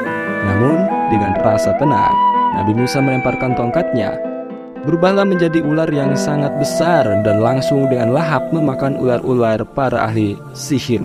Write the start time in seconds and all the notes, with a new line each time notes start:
0.04 E3 D5
0.27 G#3
0.47 B3
0.69 G#3 E5
0.88 B3 G#5
1.14 G#3
1.34 B3 E5
1.63 G#3
1.84 B3 B5
2.09 G#3
2.34 B3
2.52 G#3 A5
2.75 E3 G5
3.02 A3
3.27 C4
3.49 A3 F#5
3.72 C4 E5
3.99 A3
4.24 C4
4.50 A3
4.76 C4 C5
5.05 A3
5.35 C4
5.63 A3
5.92 E2 E5
5.97 B2
6.02 G3
6.08 B3
6.13 E4
6.17 G4